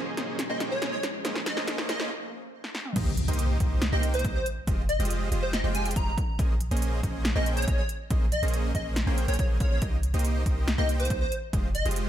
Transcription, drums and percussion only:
0.17 snare medium
0.17 closed hi-hat medium
0.39 snare medium
0.39 closed hi-hat medium
0.60 snare medium
0.60 closed hi-hat medium
0.82 snare medium
0.82 closed hi-hat medium
1.03 snare medium
1.03 closed hi-hat medium
1.25 snare medium
1.25 closed hi-hat medium
1.35 snare medium
1.46 snare loud
1.46 closed hi-hat medium
1.57 snare medium
1.68 snare loud
1.68 closed hi-hat medium
1.78 snare medium
1.89 snare loud
1.89 closed hi-hat medium
2.00 snare medium
2.64 snare medium
2.75 snare medium
2.85 mid tom medium
2.96 kick loud
2.96 closed hi-hat medium
2.96 crash loud
3.17 closed hi-hat medium
3.28 closed hi-hat medium
3.33 closed hi-hat medium
3.39 closed hi-hat medium
3.60 kick medium
3.60 closed hi-hat medium
3.82 snare loud
3.82 closed hi-hat medium
4.03 closed hi-hat medium
4.14 closed hi-hat medium
4.19 closed hi-hat medium
4.25 kick loud
4.25 closed hi-hat medium
4.46 closed hi-hat medium
4.67 kick loud
4.67 closed hi-hat medium
4.89 closed hi-hat medium
5.00 closed hi-hat soft
5.05 closed hi-hat medium
5.10 closed hi-hat medium
5.32 closed hi-hat medium
5.53 snare loud
5.53 closed hi-hat medium
5.75 closed hi-hat medium
5.85 closed hi-hat soft
5.91 closed hi-hat medium
5.96 kick loud
5.96 closed hi-hat medium
6.18 kick loud
6.18 closed hi-hat medium
6.39 kick loud
6.39 closed hi-hat medium
6.61 closed hi-hat medium
6.71 closed hi-hat soft
6.77 closed hi-hat medium
6.82 closed hi-hat medium
7.03 kick medium
7.03 closed hi-hat medium
7.25 snare loud
7.25 closed hi-hat medium
7.46 closed hi-hat medium
7.57 closed hi-hat soft
7.62 closed hi-hat medium
7.68 kick loud
7.68 closed hi-hat medium
7.89 closed hi-hat medium
8.10 kick loud
8.10 closed hi-hat medium
8.32 closed hi-hat medium
8.43 closed hi-hat soft
8.48 closed hi-hat medium
8.54 closed hi-hat medium
8.75 kick medium
8.75 closed hi-hat medium
8.96 snare loud
8.96 closed hi-hat medium
9.18 closed hi-hat medium
9.28 closed hi-hat soft
9.34 closed hi-hat medium
9.39 kick loud
9.39 closed hi-hat medium
9.60 kick loud
9.60 closed hi-hat medium
9.82 kick loud
9.82 closed hi-hat medium
10.03 closed hi-hat medium
10.14 closed hi-hat soft
10.19 closed hi-hat medium
10.25 closed hi-hat medium
10.46 kick medium
10.46 closed hi-hat medium
10.68 snare loud
10.68 closed hi-hat medium
10.89 closed hi-hat medium
11.00 closed hi-hat soft
11.05 closed hi-hat medium
11.10 kick loud
11.10 closed hi-hat medium
11.32 closed hi-hat medium
11.53 kick loud
11.53 closed hi-hat medium
11.75 closed hi-hat medium
11.86 closed hi-hat soft
11.91 closed hi-hat medium
11.96 closed hi-hat medium

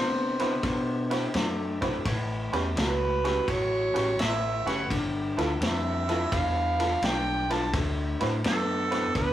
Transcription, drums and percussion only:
0.40 snare soft
0.40 ride medium
0.63 kick loud
0.63 snare soft
0.63 ride medium
1.11 snare soft
1.11 ride medium
1.34 snare loud
1.34 ride medium
1.82 kick medium
1.82 snare soft
1.82 ride medium
2.05 kick loud
2.05 snare soft
2.05 ride medium
2.53 snare soft
2.53 ride medium
2.77 snare loud
2.77 ride medium
3.25 snare soft
3.25 ride medium
3.48 kick loud
3.48 snare soft
3.48 ride medium
3.96 snare soft
3.96 ride medium
4.19 snare medium
4.19 ride medium
4.67 snare soft
4.67 ride medium
4.90 kick loud
4.90 snare soft
4.90 ride medium
5.38 snare soft
5.38 ride medium
5.62 snare loud
5.62 ride medium
6.09 snare soft
6.09 ride medium
6.32 kick loud
6.32 snare soft
6.32 ride medium
6.80 snare soft
6.80 ride medium
7.02 snare medium
7.02 ride medium
7.51 snare soft
7.51 ride medium
7.73 kick loud
7.73 snare soft
7.73 ride medium
8.21 snare soft
8.21 ride medium
8.44 snare loud
8.44 ride medium
8.92 snare soft
8.92 ride medium
9.15 kick loud
9.15 snare soft
9.15 ride medium

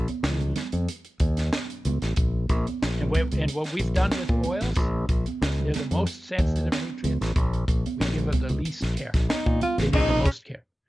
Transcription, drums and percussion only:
0.08 closed hi-hat soft
0.08 high conga medium
0.24 snare loud
0.40 closed hi-hat soft
0.40 low conga medium
0.56 snare soft
0.56 closed hi-hat medium
0.56 muted conga soft
0.56 high conga medium
0.56 low conga medium
0.72 closed hi-hat soft
0.89 closed hi-hat medium
0.89 muted conga soft
1.05 closed hi-hat soft
1.20 kick medium
1.20 closed hi-hat medium
1.20 muted conga soft
1.37 snare soft
1.37 closed hi-hat soft
1.53 snare medium
1.53 high conga medium
1.70 closed hi-hat soft
1.85 closed hi-hat medium
1.85 high conga medium
1.85 low conga medium
2.02 snare soft
2.02 closed hi-hat soft
2.16 kick loud
2.16 closed hi-hat medium
2.49 kick medium
2.49 closed hi-hat medium
2.49 muted conga soft
2.67 closed hi-hat soft
2.67 high conga medium
2.83 snare loud
3.02 low conga medium
3.14 kick medium
3.14 closed hi-hat medium
3.14 muted conga soft
3.14 high conga medium
3.14 low conga medium
3.31 closed hi-hat soft
3.48 closed hi-hat medium
3.48 muted conga soft
3.64 snare soft
3.64 closed hi-hat soft
3.79 closed hi-hat medium
3.96 kick loud
3.96 snare soft
3.96 closed hi-hat medium
4.12 snare loud
4.12 muted conga soft
4.12 high conga medium
4.28 kick loud
4.28 closed hi-hat soft
4.44 closed hi-hat medium
4.44 high conga medium
4.44 low conga medium
4.61 snare soft
4.61 closed hi-hat soft
4.76 kick loud
4.76 closed hi-hat medium
5.09 kick medium
5.09 closed hi-hat medium
5.26 closed hi-hat soft
5.26 high conga medium
5.42 snare loud
5.60 low conga medium
5.74 snare soft
5.74 closed hi-hat medium
5.74 muted conga soft
5.74 high conga medium
5.74 low conga medium
5.91 closed hi-hat soft
6.07 closed hi-hat medium
6.39 kick medium
6.39 closed hi-hat medium
6.39 muted conga soft
6.56 closed hi-hat soft
6.72 snare medium
6.72 muted conga soft
6.72 high conga medium
7.04 closed hi-hat medium
7.04 muted conga soft
7.04 high conga medium
7.04 low conga medium
7.22 snare soft
7.22 closed hi-hat soft
7.36 kick loud
7.36 closed hi-hat medium
7.53 closed hi-hat soft
7.68 kick medium
7.68 closed hi-hat medium
7.68 muted conga soft
7.86 closed hi-hat soft
7.86 high conga medium
8.01 snare medium
8.01 muted conga soft
8.18 closed hi-hat soft
8.18 low conga medium
8.33 kick medium
8.33 closed hi-hat medium
8.33 high conga medium
8.33 low conga medium
8.49 closed hi-hat soft
8.65 closed hi-hat medium
8.81 snare soft
8.81 closed hi-hat soft
8.97 closed hi-hat medium
8.97 muted conga soft
9.14 kick medium
9.14 snare soft
9.14 closed hi-hat medium
9.30 snare loud
9.30 muted conga soft
9.30 high conga medium
9.46 kick medium
9.61 closed hi-hat medium
9.61 muted conga soft
9.61 high conga medium
9.61 low conga medium
9.78 snare soft
9.78 closed hi-hat soft
9.93 kick loud
9.93 crash loud
10.26 kick loud
10.26 closed hi-hat medium

